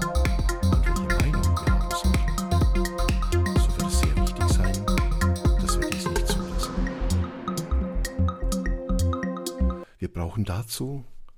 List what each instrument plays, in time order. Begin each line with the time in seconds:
Already playing: synth texture F3 D#4, ambient pad F4 C5 C6
0.02 synth arpeggio sound F4, closed hi-hat, low conga
0.15 analog synth bass C2, tambourine, high woodblock
0.25 synth arpeggio sound F4, finger snap, kick, high tom, tambourine
0.39 analog synth bass F1, kick, tambourine
0.49 synth arpeggio sound F4, closed hi-hat, high woodblock
0.63 analog synth bass F2, high tom, tambourine
0.72 kick, tambourine, high woodblock
0.86 analog synth bass F1, synth arpeggio sound F4, tambourine
0.96 closed hi-hat, high tom, high woodblock
1.10 analog synth bass F1, synth arpeggio sound F4, tambourine, high woodblock
1.20 finger snap, kick, tambourine
1.33 analog synth bass F1, synth arpeggio sound F4, high tom, tambourine, low conga, high woodblock
1.43 analog synth bass F2, closed hi-hat
1.56 tambourine, high woodblock
1.67 synth arpeggio sound F4, kick, high tom, tambourine, high woodblock
1.81 tambourine, high woodblock
1.91 synth arpeggio sound F4, closed hi-hat
2.04 analog synth bass C2, high tom, tambourine
2.14 synth arpeggio sound F4, finger snap, kick, tambourine, high woodblock
2.28 analog synth bass F1, tambourine, low conga, high woodblock
2.38 closed hi-hat, high tom, high woodblock
2.51 analog synth bass F2, synth arpeggio sound F4, tambourine, low conga
2.61 kick, tambourine, high woodblock
2.75 analog synth bass F1, synth arpeggio sound F4, high tom, tambourine
2.85 closed hi-hat, high woodblock
2.98 analog synth bass F1, synth arpeggio sound F4, tambourine, high woodblock
3.08 finger snap, kick, high tom, tambourine
3.22 analog synth bass F1, tambourine, high woodblock
3.32 analog synth bass F2, synth arpeggio sound F4, closed hi-hat
3.46 high tom, tambourine, high woodblock
3.56 synth arpeggio sound F4, kick, tambourine
3.69 tambourine
3.80 synth arpeggio sound F4, closed hi-hat, high tom, low conga, high woodblock
3.93 analog synth bass C2, tambourine
4.03 finger snap, kick, tambourine, high woodblock
4.17 analog synth bass F1, synth arpeggio sound F4, kick, high tom, tambourine
4.27 closed hi-hat, high woodblock
4.40 analog synth bass F2, synth arpeggio sound F4, tambourine
4.50 kick, high tom, tambourine
4.64 analog synth bass F1, synth arpeggio sound F4, tambourine, high woodblock
4.74 closed hi-hat
4.88 analog synth bass F1, high tom, tambourine, high woodblock
4.98 synth arpeggio sound F4, finger snap, kick
5.11 analog synth bass F1, tambourine, low conga, high woodblock
5.21 analog synth bass F2, synth arpeggio sound F4, closed hi-hat, high tom, high woodblock
5.36 tambourine
5.45 synth arpeggio sound F4, kick, tambourine, high woodblock
5.59 high tom, tambourine
5.69 analog synth bass F1, synth arpeggio sound G#4, closed hi-hat, high woodblock
5.82 synth arpeggio sound D#4, tambourine, high woodblock
5.92 finger snap, high tom, tambourine, high woodblock
6.06 synth arpeggio sound C5, cross-stick, tambourine, low conga
6.16 analog synth bass F1, cross-stick, closed hi-hat
6.29 analog synth bass F1, synth arpeggio sound G#4, cross-stick, high tom, tambourine, low conga, high woodblock
6.39 synth texture C4 C5, synth arpeggio sound F4, ambient pad F4, high tom, downlifter, high woodblock
6.53 analog synth bass F1
6.63 closed hi-hat, high woodblock
6.77 analog synth bass F1, synth arpeggio sound F4, ambient pad C5, high tom
6.87 high woodblock
7.00 analog synth bass F1, synth arpeggio sound F4
7.10 analog synth bass F2, closed hi-hat, high tom
7.24 synth arpeggio sound F4, high woodblock
7.32 ambient pad G5
7.48 high tom, high woodblock
7.57 synth arpeggio sound F4, closed hi-hat, low conga
7.71 analog synth bass C2, high woodblock
7.81 synth arpeggio sound F4, high tom
7.95 analog synth bass F1
8.05 synth arpeggio sound F4, closed hi-hat, high woodblock
8.18 analog synth bass F2, high tom
8.28 high woodblock
8.42 analog synth bass F1, synth arpeggio sound F4
8.52 closed hi-hat, high tom, high woodblock
8.66 analog synth bass F1, synth arpeggio sound F4, high woodblock
8.89 analog synth bass F1, synth arpeggio sound F4, high tom, high woodblock
8.99 analog synth bass F2, closed hi-hat
9.13 high woodblock
9.23 synth arpeggio sound F4, high tom, high woodblock
9.37 high woodblock
9.46 synth arpeggio sound F4, closed hi-hat
9.60 analog synth bass C2, high tom
9.70 synth arpeggio sound F4, high woodblock